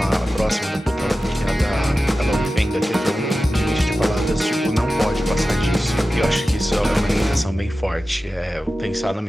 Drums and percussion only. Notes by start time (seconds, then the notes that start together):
0.02 closed hi-hat, tambourine
0.13 snare, clap, closed hi-hat, tambourine
0.26 snare, tambourine
0.38 closed hi-hat, muted conga, low conga
0.51 snare, tambourine
0.62 closed hi-hat, tambourine
0.75 tambourine, muted conga
0.86 kick, closed hi-hat, low conga
0.99 tambourine
1.11 snare, clap, closed hi-hat, tambourine
1.23 snare, tambourine, muted conga
1.35 closed hi-hat
1.48 tambourine
1.59 kick, closed hi-hat, tambourine, muted conga
1.73 tambourine
1.84 closed hi-hat
1.97 kick, tambourine
2.08 snare, clap, closed hi-hat, tambourine, muted conga
2.22 closed hi-hat, tambourine
2.33 closed hi-hat, low conga
2.45 tambourine, muted conga
2.57 kick, closed hi-hat, tambourine
2.71 tambourine
2.82 snare, closed hi-hat
2.94 snare, tambourine, muted conga
3.06 snare, clap, closed hi-hat, tambourine
3.19 tambourine
3.30 snare, closed hi-hat, muted conga
3.44 kick, tambourine
3.55 kick, closed hi-hat, tambourine
3.67 closed hi-hat, tambourine
3.79 kick, closed hi-hat, muted conga
3.92 closed hi-hat, tambourine
4.03 snare, clap, closed hi-hat, tambourine
4.16 snare, tambourine, muted conga
4.27 closed hi-hat, low conga
4.40 snare, tambourine
4.53 closed hi-hat, tambourine
4.65 tambourine, muted conga
4.76 kick, closed hi-hat, low conga
4.90 tambourine
5.01 snare, clap, closed hi-hat, tambourine, muted conga
5.14 snare, tambourine
5.26 snare, closed hi-hat
5.38 snare, tambourine
5.50 closed hi-hat, tambourine, muted conga
5.63 tambourine
5.74 snare, closed hi-hat, high conga
5.87 snare, tambourine, muted conga
5.99 snare, clap, closed hi-hat, tambourine
6.12 closed hi-hat, tambourine
6.23 closed hi-hat, low conga
6.36 tambourine, muted conga
6.48 kick, closed hi-hat, tambourine
6.60 tambourine, high conga
6.72 snare, closed hi-hat, muted conga
6.84 snare, tambourine, high conga
6.96 snare, clap, closed hi-hat, tambourine
7.09 snare, closed hi-hat, tambourine
7.15 snare, closed hi-hat
7.20 snare, closed hi-hat, muted conga
7.33 kick, tambourine, low conga